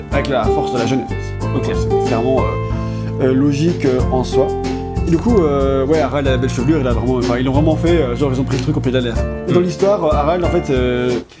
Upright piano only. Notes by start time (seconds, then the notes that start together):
Already playing: A3 F4 D5
0.11 A3 F4 D5
1.40 A3 E4 C5
2.70 A3 E4 C5
3.98 A3 F4 C5
5.28 A3 F4 C5
6.25 A#3 F4 C5
7.85 A#3 F4 C5
9.14 A3 F4 D5
10.44 A3 F4 D5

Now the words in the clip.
avec la force de la jeunesse aussi. Donc, Ok. ouais, C'était clairement euh, euh, logique euh, en soi. Et du coup, euh, ouais, Harald a la belle chevelure, il a vraiment, enfin, ils l'ont vraiment fait, genre ils ont pris le truc au pied de la lettre. quoi. Et dans Mm. l'histoire, Harald, en fait,